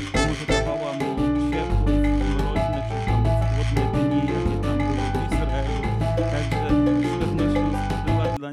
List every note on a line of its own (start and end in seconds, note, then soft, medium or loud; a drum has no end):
0.14 0.27 A1 loud
0.14 0.25 E4 loud
0.14 0.25 G4 medium
0.14 0.25 A4 medium
0.14 0.24 A4 loud
0.14 cowbell medium
0.14 high conga loud
0.14 high timbale loud
0.14 long guiro loud
0.14 claves loud
0.48 0.62 A1 medium
0.48 0.60 E4 loud
0.48 0.60 G4 loud
0.48 0.60 A4 loud
0.48 0.58 A4 loud
0.48 cowbell loud
0.48 high conga loud
0.48 high timbale loud
0.48 long guiro loud
0.48 claves loud
0.66 0.95 E3 medium
0.66 0.95 E4 medium
0.66 0.95 E5 medium
0.66 high conga soft
0.66 low agogo medium
0.66 long guiro medium
0.83 high conga soft
1.00 1.15 G3 medium
1.00 1.15 G4 medium
1.00 1.15 A4 medium
1.00 high conga loud
1.00 low timbale medium
1.00 low agogo loud
1.00 short guiro medium
1.00 claves medium
1.17 1.66 B1 loud
1.17 1.46 D3 loud
1.17 1.46 D4 loud
1.17 1.46 D5 medium
1.17 high conga soft
1.17 short guiro medium
1.35 high conga soft
1.35 low agogo loud
1.35 long guiro medium
1.52 1.80 F3 medium
1.52 1.81 F4 medium
1.52 1.81 A4 medium
1.52 high conga soft
1.52 low agogo loud
1.52 claves medium
1.70 2.50 G1 loud
1.70 high conga soft
1.70 low timbale medium
1.70 short guiro medium
1.86 2.15 D3 medium
1.86 2.15 D4 loud
1.86 2.15 D5 medium
1.86 high conga medium
1.86 low agogo medium
1.86 short guiro medium
2.04 high conga soft
2.04 low agogo loud
2.04 long guiro medium
2.04 claves medium
2.21 2.49 G3 medium
2.21 2.49 G4 medium
2.21 2.49 B4 medium
2.21 high conga soft
2.39 high conga medium
2.39 low timbale medium
2.39 low agogo loud
2.39 short guiro medium
2.55 3.04 A1 loud
2.55 2.83 E3 medium
2.55 2.84 E4 loud
2.55 2.84 E5 loud
2.55 high conga soft
2.55 low conga medium
2.55 low agogo loud
2.55 short guiro medium
2.55 claves medium
2.73 high conga soft
2.73 low conga medium
2.73 low agogo loud
2.73 long guiro medium
2.90 3.18 G3 medium
2.90 3.18 G4 medium
2.90 3.19 A4 medium
2.90 high conga soft
3.07 3.88 A1 loud
3.07 high conga soft
3.07 low timbale medium
3.07 low agogo loud
3.07 short guiro medium
3.07 claves medium
3.25 3.39 E3 medium
3.25 3.39 E4 loud
3.25 3.39 E5 medium
3.25 high conga medium
3.25 low agogo medium
3.25 short guiro medium
3.41 3.70 E3 medium
3.41 3.70 E4 loud
3.41 3.70 E5 medium
3.41 high conga soft
3.41 low agogo medium
3.41 long guiro medium
3.60 high conga soft
3.75 3.90 G3 medium
3.75 3.90 G4 medium
3.75 3.90 A4 medium
3.75 high conga loud
3.75 low timbale medium
3.75 low agogo loud
3.75 short guiro medium
3.75 claves medium
3.93 4.42 B1 loud
3.93 4.22 D3 loud
3.93 4.22 D4 loud
3.93 4.22 D5 medium
3.93 high conga soft
3.93 short guiro medium
4.11 high conga soft
4.11 low agogo medium
4.11 long guiro medium
4.28 4.57 F3 medium
4.28 4.57 F4 medium
4.28 4.57 A4 medium
4.28 low agogo loud
4.28 claves medium
4.45 5.26 G1 loud
4.45 high conga soft
4.45 low timbale medium
4.45 short guiro medium
4.63 4.91 D3 medium
4.63 4.91 D4 medium
4.63 4.91 D5 loud
4.63 high conga medium
4.63 low agogo medium
4.63 short guiro medium
4.80 high conga soft
4.80 low agogo loud
4.80 long guiro medium
4.80 claves medium
4.97 5.25 G3 medium
4.97 5.25 G4 medium
4.97 5.26 B4 medium
4.97 high conga soft
5.14 high conga loud
5.14 low timbale medium
5.14 low agogo medium
5.14 short guiro medium
5.31 5.79 A1 medium
5.31 5.60 E3 medium
5.31 5.60 E4 loud
5.31 5.60 E5 loud
5.31 high conga soft
5.31 low conga loud
5.31 low agogo loud
5.31 short guiro medium
5.31 claves medium
5.49 high conga soft
5.49 low agogo medium
5.49 long guiro medium
5.67 5.95 G3 medium
5.67 5.95 G4 medium
5.67 5.95 A4 medium
5.67 high conga soft
5.83 6.64 A1 medium
5.83 high conga soft
5.83 low timbale medium
5.83 low agogo loud
5.83 short guiro medium
5.83 claves medium
6.00 6.15 E3 loud
6.00 6.15 E4 loud
6.00 6.15 E5 medium
6.00 high conga medium
6.00 low agogo medium
6.00 short guiro medium
6.17 6.46 E3 loud
6.17 6.47 E4 medium
6.17 6.47 E5 medium
6.17 cowbell loud
6.17 high conga soft
6.17 low agogo medium
6.17 long guiro medium
6.34 high conga soft
6.52 6.67 G3 medium
6.52 6.67 G4 medium
6.52 6.67 A4 medium
6.52 cowbell medium
6.52 high conga loud
6.52 low timbale medium
6.52 low agogo loud
6.52 short guiro medium
6.52 claves medium
6.69 7.17 B1 loud
6.69 6.98 D3 loud
6.69 6.98 D4 loud
6.69 6.98 D5 loud
6.69 cowbell medium
6.69 short guiro medium
6.86 cowbell loud
6.86 high conga soft
6.86 low agogo medium
6.86 long guiro medium
7.03 7.32 F3 medium
7.03 7.32 F4 medium
7.03 7.32 A4 medium
7.03 high conga soft
7.03 low agogo loud
7.03 claves medium
7.20 8.01 G1 loud
7.20 cowbell medium
7.20 high conga soft
7.20 low timbale medium
7.20 short guiro medium
7.38 7.66 D3 medium
7.38 7.67 D4 medium
7.38 7.67 D5 loud
7.38 cowbell medium
7.38 high conga medium
7.38 low agogo medium
7.38 short guiro medium
7.55 cowbell medium
7.55 high conga soft
7.55 low agogo loud
7.55 long guiro medium
7.55 claves medium
7.73 8.01 G3 medium
7.73 8.01 G4 medium
7.73 8.02 B4 medium
7.73 high conga soft
7.90 cowbell medium
7.90 high conga loud
7.90 low timbale medium
7.90 low agogo medium
7.90 short guiro medium
8.07 8.37 A1 loud
8.07 8.35 E3 medium
8.07 8.36 E4 loud
8.07 8.36 E5 loud
8.07 cowbell medium
8.07 high conga soft
8.07 low conga loud
8.07 low agogo loud
8.07 short guiro medium
8.07 claves medium
8.24 cowbell loud
8.24 high conga soft
8.24 low conga medium
8.24 low agogo medium
8.24 long guiro medium